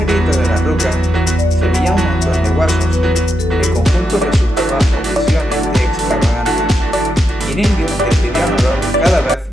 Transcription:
Already playing: F#3
0.08 E2 E3 F#3 B3 F#4, shaker
0.33 shaker
0.43 E3 F#3 B3 F#4, shaker
0.56 shaker
0.78 E3 F#3 B3 F#4, shaker
0.92 shaker
1.03 shaker
1.14 E3 F#3 B3 F#4
1.26 E3 F#3 B3 F#4, shaker
1.38 D5, shaker
1.51 shaker
1.61 E3 F#3 B3 F#4
1.73 E3 F#3 B3 E4 F#5, shaker
1.85 A5, shaker
1.97 E3 F#3 B3 F#4, shaker
2.21 E5, shaker
2.32 E3 F#3 B3 F#4, shaker
2.45 shaker
2.67 E3 F#3 B3 F#4, shaker
2.81 shaker
2.92 B4, shaker
3.03 E3 F#3 B3 F#4
3.15 E3 F#3 B3 F#4, shaker
3.28 shaker
3.39 A4, shaker
3.50 E3 F#3 B3 F#4
3.62 E3 F#3 B3 E4, shaker
3.75 shaker
3.86 D2 D3 E3 F#3 A3 D4 E4 F#4 A4 D5, kick, snare, closed hi-hat
4.10 open hi-hat
4.21 D2 E3 A3 D4 E4 F#4 A4 D5, closed hi-hat
4.33 kick, snare, closed hi-hat
4.56 D2 E3 A3 D4 E4 F#4 A4 E5, open hi-hat
4.69 closed hi-hat
4.81 kick, snare, closed hi-hat
4.92 D2 E3 A3 D4 E4 F#4 A4 D5
5.04 E3 A3 D4 F#4, open hi-hat
5.16 D2 D4 E4 F#4 A4 D5, closed hi-hat
5.28 kick, snare, closed hi-hat
5.39 E3 A3 D4 F#4, closed hi-hat
5.51 D2 E3 A3 D4 E4 F#4 A4 D5 F#5, open hi-hat
5.63 A5, closed hi-hat
5.74 D2 E3 A3 D4 F#4 B4 A5, kick, snare, closed hi-hat
5.99 A5, open hi-hat
6.10 D2 E3 A3 D4 E4 F#4 A4 E5, closed hi-hat
6.22 kick, snare, closed hi-hat
6.45 D2 E3 A3 D4 E4 F#4 A4 F#5 A5, open hi-hat
6.58 A5, closed hi-hat
6.70 D2 F#5, kick, snare, closed hi-hat
6.81 E3 A3 D4 F#4
6.93 D2 E3 A3 D4 E4 F#4 A4 D5, open hi-hat
7.05 closed hi-hat
7.17 kick, snare, closed hi-hat
7.28 E3 A3 D4 F#4, closed hi-hat
7.40 G2 E3 A3 D4 E4, open hi-hat
7.52 closed hi-hat
7.64 G1 G2 E3 G3 B3 D4 E4 G4 B4 D5, kick, snare, closed hi-hat
7.88 open hi-hat
7.99 G1 G2 E3 B3 D4 E4 G4 B4 D5, closed hi-hat
8.11 kick, snare, closed hi-hat
8.34 G1 G2 E3 B3 D4 E4 G4 B4 E5, open hi-hat
8.47 closed hi-hat
8.59 kick, snare, closed hi-hat
8.70 G1 G2 E3 B3 D4 E4 G4 B4 D5
8.82 G2 E3 B3 D4 G4, open hi-hat
8.94 G1 D4 E4 G4 B4 D5, closed hi-hat
9.06 kick, snare, closed hi-hat
9.17 G2 E3 B3 D4 G4, closed hi-hat
9.29 G1 G2 E3 B3 D4 E4 G4 B4 D5 F#5, open hi-hat

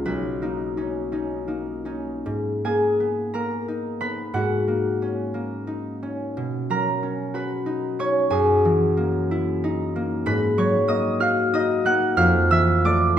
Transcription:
Already playing: B3 D#4 C#5 D#5
0.05 B1 B4
0.42 A#3 D#4
0.77 C#4 D#4
1.12 C#4 D#4
1.48 A#3 D#4
1.85 C#4 D#4
2.26 G#2
2.65 A#3 G#4 G#5
3.00 B3
3.34 A#3 A#4 A#5
3.68 D#4
4.01 B3 B4 B5
4.34 G#2 F#4 F#5
4.68 A#3
5.02 C#4
5.34 A#3
5.67 D#4
6.03 C#4
6.37 B2
6.70 F#3 A#4 A#5
7.03 C#4
7.34 F#4 B4 B5
7.66 D#4
7.99 C#4 C#5 C#6
8.30 F#2 G#4 G#5
8.65 E3
8.97 A#3
9.31 E4
9.64 D#4
9.96 A#3
10.26 G#2 B4 B5
10.58 F#3 C#5 C#6
10.88 A#3 D#5 D#6
11.20 F#4 F5 F6
11.54 D#4 D#5 D#6
11.85 A#3 F#5 F#6
12.17 F2 F5 F6
12.50 E3 E5 E6
12.85 A3 D5 D6

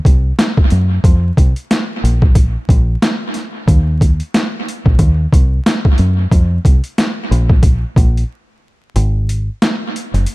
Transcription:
0.05 C2, kick, closed hi-hat
0.39 snare, closed hi-hat
0.57 kick
0.70 F#2, closed hi-hat
1.04 F2, kick, closed hi-hat
1.37 C2, kick, closed hi-hat
1.56 closed hi-hat
1.71 snare, closed hi-hat
2.04 A#1, closed hi-hat
2.22 kick
2.35 kick, closed hi-hat
2.69 A#1, kick, closed hi-hat
3.02 snare, closed hi-hat
3.34 snare, closed hi-hat
3.68 D#2, kick, closed hi-hat
4.01 kick, closed hi-hat
4.20 closed hi-hat
4.34 snare, closed hi-hat
4.68 closed hi-hat
4.86 A#1, kick
4.99 D#2, kick, closed hi-hat
5.33 C2, kick, closed hi-hat
5.66 snare, closed hi-hat
5.85 kick
5.98 F#2, closed hi-hat
6.31 F2, kick, closed hi-hat
6.65 C2, kick, closed hi-hat
6.84 closed hi-hat
6.98 snare, closed hi-hat
7.31 A#1, closed hi-hat
7.50 kick
7.63 kick, closed hi-hat
7.96 A#1, kick, closed hi-hat
8.17 closed hi-hat
8.96 G#1, closed hi-hat
9.29 closed hi-hat
9.62 snare, closed hi-hat
9.96 closed hi-hat
10.14 F#1, closed hi-hat
10.26 closed hi-hat

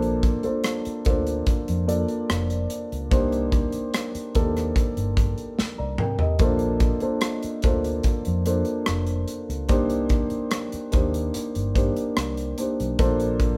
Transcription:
Already playing: A#1 A#3 D4 F4 A4 C5
0.02 closed hi-hat
0.23 kick, closed hi-hat
0.43 A#3 D4 F4 A4 C5, muted fingered electric bass stroke, closed hi-hat
0.64 cross-stick, closed hi-hat
0.85 muted fingered electric bass stroke, closed hi-hat
1.05 D2 A#3 D4 F4 A4 C5, kick, closed hi-hat
1.27 closed hi-hat
1.47 muted fingered electric bass stroke, kick, closed hi-hat
1.68 F2, closed hi-hat
1.87 A#3 D4 F4 A4 D5, closed hi-hat
2.08 closed hi-hat
2.30 F1, cross-stick, closed hi-hat
2.50 closed hi-hat
2.70 closed hi-hat
2.92 C#2, closed hi-hat
3.11 C2 A#3 D4 D#4 G4 C5, kick, closed hi-hat
3.32 closed hi-hat
3.52 kick, closed hi-hat
3.72 muted fingered electric bass stroke, closed hi-hat
3.94 cross-stick, closed hi-hat
4.15 muted fingered electric bass stroke, closed hi-hat
4.35 D#2 A#3 D4 D#4 G4 A4, kick, closed hi-hat
4.57 cross-stick, closed hi-hat
4.76 muted fingered electric bass stroke, kick, closed hi-hat
4.97 G1, closed hi-hat
5.17 kick, closed hi-hat
5.38 closed hi-hat
5.59 muted fingered electric bass stroke, snare
5.78 C2 D5 A#5
5.98 C3 A#4 G5, mid tom
6.19 G4 D#5, floor tom
6.39 A#1 A#3 D4 F4 A4 C5, kick, closed hi-hat
6.59 closed hi-hat
6.80 kick, closed hi-hat
7.00 A#3 D4 F4 A4 C5, muted fingered electric bass stroke, closed hi-hat
7.21 cross-stick, closed hi-hat
7.43 muted fingered electric bass stroke, closed hi-hat
7.62 D2 A#3 D4 F4 A4 C5, kick, closed hi-hat
7.84 closed hi-hat
8.03 muted fingered electric bass stroke, kick, closed hi-hat
8.25 F2, closed hi-hat
8.45 A#3 D4 F4 A4 C5, closed hi-hat
8.65 closed hi-hat
8.86 F1, cross-stick, closed hi-hat
9.07 closed hi-hat
9.28 closed hi-hat
9.49 C#2, closed hi-hat
9.68 C2 A#3 D4 D#4 G4 C5, kick, closed hi-hat
9.90 closed hi-hat
10.09 kick, closed hi-hat
10.30 muted fingered electric bass stroke, closed hi-hat
10.51 cross-stick, closed hi-hat
10.72 muted fingered electric bass stroke, closed hi-hat
10.92 D#2 A#3 D4 D#4 G4 C5, kick, closed hi-hat
11.14 closed hi-hat
11.34 muted fingered electric bass stroke, closed hi-hat
11.55 G1, closed hi-hat
11.74 A#3 D4 D#4 G4 C5, kick, closed hi-hat
11.96 closed hi-hat
12.17 C2, cross-stick, closed hi-hat
12.37 closed hi-hat
12.58 A#3 D4 D#4 G4 C5, closed hi-hat
12.80 B1, closed hi-hat
12.99 A#1 A#3 D4 F4 A4 C5, kick, closed hi-hat
13.20 closed hi-hat
13.40 kick, closed hi-hat

